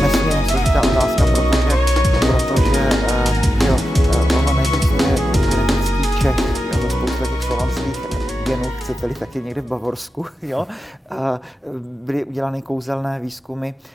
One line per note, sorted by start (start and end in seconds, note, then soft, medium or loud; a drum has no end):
0.00 0.99 F#1 loud
0.00 0.80 F#3 medium
0.00 0.80 A#3 medium
0.00 0.81 D#4 medium
0.00 0.82 E4 medium
0.00 0.82 G#4 loud
0.00 1.16 A#4 medium
0.00 0.29 C#5 loud
0.00 1.16 G#5 medium
0.00 1.16 D#6 medium
0.14 snare loud
0.14 closed hi-hat loud
0.14 ride medium
0.31 0.39 D#5 loud
0.31 closed hi-hat medium
0.31 ride medium
0.31 shaker medium
0.48 0.57 E5 loud
0.48 closed hi-hat loud
0.48 ride medium
0.56 0.65 F#5 medium
0.56 closed hi-hat soft
0.63 0.83 E5 loud
0.63 kick loud
0.63 closed hi-hat medium
0.63 ride medium
0.63 shaker medium
0.82 1.13 F#3 medium
0.82 1.15 A#3 medium
0.82 1.16 C#4 medium
0.82 1.16 E4 medium
0.82 1.16 G#4 loud
0.82 1.20 E5 loud
0.82 snare loud
0.82 closed hi-hat loud
0.82 ride medium
0.92 kick medium
0.92 snare medium
1.01 snare soft
1.01 closed hi-hat medium
1.01 ride medium
1.01 shaker medium
1.15 2.38 B1 loud
1.15 2.18 F#3 medium
1.15 2.19 B3 medium
1.15 2.20 C#4 medium
1.15 2.20 D#4 medium
1.15 2.55 A#4 medium
1.15 2.55 D#5 medium
1.15 1.70 D#5 loud
1.15 2.55 C#6 medium
1.15 kick loud
1.15 closed hi-hat medium
1.15 ride medium
1.20 2.21 A#4 loud
1.27 closed hi-hat soft
1.27 ride soft
1.35 closed hi-hat medium
1.35 ride medium
1.35 shaker medium
1.53 snare loud
1.53 closed hi-hat medium
1.53 ride medium
1.62 ride soft
1.70 2.24 C#5 loud
1.70 closed hi-hat medium
1.70 ride medium
1.70 shaker medium
1.87 closed hi-hat loud
1.87 ride medium
1.96 snare medium
1.96 closed hi-hat soft
1.96 ride soft
2.05 kick loud
2.05 closed hi-hat medium
2.05 ride medium
2.05 shaker medium
2.13 snare soft
2.20 2.52 F#3 medium
2.20 2.54 B3 medium
2.20 2.54 C#4 medium
2.20 2.55 D#4 medium
2.20 2.55 A#4 loud
2.20 2.58 D#5 loud
2.20 snare loud
2.20 closed hi-hat medium
2.20 ride medium
2.31 kick medium
2.39 closed hi-hat medium
2.39 ride medium
2.39 shaker medium
2.48 ride soft
2.54 3.42 G#1 loud
2.54 3.57 F#3 medium
2.54 3.58 A#3 medium
2.54 3.59 B3 medium
2.54 2.75 B4 medium
2.54 3.77 F#5 medium
2.54 3.77 G#5 medium
2.54 3.77 A#5 medium
2.54 kick loud
2.54 closed hi-hat medium
2.54 ride medium
2.58 3.59 D#4 medium
2.58 3.60 G#4 loud
2.65 snare medium
2.65 closed hi-hat soft
2.74 3.78 A#4 medium
2.74 closed hi-hat medium
2.74 ride medium
2.74 shaker medium
2.91 snare loud
2.91 closed hi-hat medium
2.91 ride medium
3.09 closed hi-hat medium
3.09 ride medium
3.09 shaker medium
3.26 closed hi-hat medium
3.26 ride medium
3.35 closed hi-hat soft
3.43 3.77 G#1 loud
3.43 kick loud
3.43 closed hi-hat medium
3.43 ride medium
3.43 shaker medium
3.59 3.91 E3 medium
3.59 3.92 G#3 medium
3.59 3.93 B3 medium
3.59 3.94 C#4 medium
3.59 3.94 G#4 loud
3.59 snare loud
3.59 closed hi-hat medium
3.59 ride medium
3.70 kick medium
3.70 snare soft
3.78 5.32 B4 medium
3.78 5.32 E5 medium
3.78 5.33 C#6 medium
3.78 snare soft
3.78 closed hi-hat medium
3.78 ride medium
3.78 shaker medium
3.92 4.63 C#2 loud
3.92 4.87 E3 loud
3.92 4.88 G#3 medium
3.92 4.89 B3 medium
3.92 4.90 C#4 medium
3.92 kick loud
3.92 closed hi-hat medium
3.92 ride medium
3.98 4.90 G#4 loud
4.04 closed hi-hat soft
4.04 ride soft
4.13 closed hi-hat medium
4.13 ride medium
4.13 shaker medium
4.22 shaker soft
4.30 snare loud
4.30 closed hi-hat medium
4.30 ride medium
4.39 ride soft
4.47 closed hi-hat medium
4.47 ride medium
4.47 shaker medium
4.65 4.92 C#2 medium
4.65 closed hi-hat medium
4.65 ride medium
4.73 snare medium
4.73 closed hi-hat soft
4.73 ride soft
4.82 kick loud
4.82 closed hi-hat medium
4.82 ride medium
4.82 shaker medium
4.88 5.15 E2 medium
4.88 5.31 E3 medium
4.88 5.31 G#3 medium
4.88 5.32 B3 medium
4.92 5.33 C#4 medium
4.92 5.33 B4 loud
4.99 5.16 F#4 medium
4.99 snare loud
4.99 closed hi-hat medium
4.99 ride medium
5.08 kick medium
5.17 5.32 B1 medium
5.17 5.36 G#4 medium
5.17 closed hi-hat medium
5.17 ride medium
5.17 shaker medium
5.31 6.54 F#1 loud
5.31 6.35 F#3 medium
5.31 6.35 A#3 medium
5.31 6.36 D#4 medium
5.31 8.09 A#4 medium
5.31 5.68 A#4 medium
5.31 6.71 G#5 medium
5.31 6.71 D#6 medium
5.31 kick loud
5.31 closed hi-hat medium
5.31 ride medium
5.35 6.37 E4 medium
5.35 6.37 G#4 loud
5.43 snare soft
5.43 closed hi-hat soft
5.51 closed hi-hat medium
5.51 ride medium
5.51 shaker medium
5.69 6.05 A#4 medium
5.69 snare loud
5.69 closed hi-hat medium
5.69 ride medium
5.86 closed hi-hat medium
5.86 ride medium
5.86 shaker medium
6.03 6.57 G#4 loud
6.03 closed hi-hat medium
6.03 ride medium
6.12 closed hi-hat soft
6.21 kick loud
6.21 closed hi-hat medium
6.21 ride medium
6.21 shaker medium
6.37 6.68 F#3 medium
6.37 6.70 A#3 medium
6.37 6.71 D#4 medium
6.37 6.71 E4 medium
6.37 6.71 G#4 loud
6.37 snare loud
6.37 closed hi-hat medium
6.37 ride medium
6.47 kick medium
6.47 snare soft
6.55 6.92 A#4 loud
6.55 snare soft
6.55 closed hi-hat medium
6.55 ride medium
6.55 shaker medium
6.70 7.93 B1 loud
6.70 7.73 F#3 loud
6.70 7.74 B3 medium
6.70 7.75 C#4 medium
6.70 8.10 D#5 medium
6.70 8.10 C#6 medium
6.70 kick loud
6.70 closed hi-hat medium
6.70 ride medium
6.74 7.75 D#4 medium
6.74 7.76 A#4 loud
6.81 closed hi-hat soft
6.81 ride soft
6.90 7.07 B4 medium
6.90 closed hi-hat medium
6.90 ride medium
6.90 shaker medium
7.07 7.43 A#4 loud
7.07 snare loud
7.07 closed hi-hat medium
7.07 ride medium
7.16 ride soft
7.25 closed hi-hat medium
7.25 ride medium
7.25 shaker medium
7.42 7.61 B4 loud
7.42 closed hi-hat loud
7.42 ride medium
7.51 snare medium
7.51 closed hi-hat soft
7.51 ride soft
7.59 7.96 A#4 loud
7.59 kick loud
7.59 closed hi-hat medium
7.59 ride medium
7.59 shaker medium
7.68 snare soft
7.75 8.07 F#3 medium
7.75 8.09 B3 medium
7.75 8.09 C#4 medium
7.75 8.10 D#4 medium
7.75 8.10 A#4 medium
7.75 snare loud
7.75 closed hi-hat medium
7.75 ride medium
7.86 kick medium
7.94 8.30 B4 loud
7.94 closed hi-hat medium
7.94 ride medium
7.94 shaker medium
8.03 ride soft
8.09 8.97 G#1 loud
8.09 9.12 F#3 loud
8.09 9.13 A#3 medium
8.09 9.13 B3 medium
8.09 9.32 F#5 medium
8.09 9.32 A#5 medium
8.09 9.32 B5 medium
8.09 kick loud
8.09 closed hi-hat medium
8.09 ride medium
8.13 9.14 D#4 medium
8.13 9.15 G#4 loud
8.20 snare medium
8.20 closed hi-hat soft
8.29 8.48 C#5 loud
8.29 closed hi-hat medium
8.29 ride medium
8.29 shaker medium
8.46 8.65 B4 loud
8.46 snare loud
8.46 closed hi-hat medium
8.46 ride medium
8.63 8.82 A#4 loud
8.63 closed hi-hat medium
8.63 ride medium
8.63 shaker medium
8.81 8.97 G#4 loud
8.81 closed hi-hat medium
8.81 ride medium
8.90 closed hi-hat soft
8.98 9.32 G#1 loud
8.98 9.14 A#4 loud
8.98 kick loud
8.98 closed hi-hat medium
8.98 ride medium
8.98 shaker medium
9.14 9.46 E3 medium
9.14 9.47 G#3 medium
9.14 9.48 B3 medium
9.14 9.48 C#4 medium
9.14 9.49 G#4 loud
9.14 9.34 B4 loud
9.14 snare loud
9.14 closed hi-hat loud
9.14 ride medium
9.24 kick medium
9.24 snare soft
9.33 10.19 B4 medium
9.33 9.50 C#5 loud
9.33 10.19 E5 medium
9.33 10.87 C#6 medium
9.33 snare soft
9.33 closed hi-hat medium
9.33 ride medium
9.33 shaker medium
9.47 10.39 C#2 loud
9.47 10.17 E3 medium
9.47 10.18 G#3 medium
9.47 10.19 B3 medium
9.47 9.69 D#5 loud
9.47 kick loud
9.47 closed hi-hat medium
9.47 ride medium
9.51 10.19 C#4 medium
9.51 10.20 G#4 loud
9.59 closed hi-hat soft
9.59 ride soft
9.67 10.20 C#5 loud
9.67 snare soft
9.67 closed hi-hat medium
9.67 ride medium
9.67 shaker medium
9.76 shaker soft
9.85 snare loud
9.85 closed hi-hat medium
9.85 ride medium
9.94 ride soft
10.02 closed hi-hat medium
10.02 ride medium
10.02 shaker medium
10.11 shaker soft
10.20 10.88 G#4 medium
10.20 10.88 D#5 medium
10.20 closed hi-hat loud
10.20 ride medium
10.28 snare medium
10.28 closed hi-hat soft
10.28 ride soft
10.37 10.73 B1 medium
10.37 kick loud
10.37 snare loud
10.37 closed hi-hat medium
10.37 ride medium
10.37 shaker medium
10.43 10.85 G#3 medium
10.43 10.86 C#4 medium
10.43 10.87 D#4 medium
10.43 snare soft
10.47 10.88 F#4 medium
10.47 10.88 D#5 loud
10.54 snare loud
10.54 closed hi-hat loud
10.54 ride medium
10.63 kick medium
10.63 snare loud
10.63 ride medium
10.72 10.87 C#2 loud
10.72 snare loud
10.72 closed hi-hat medium
10.72 ride medium
10.72 shaker medium
10.81 ride soft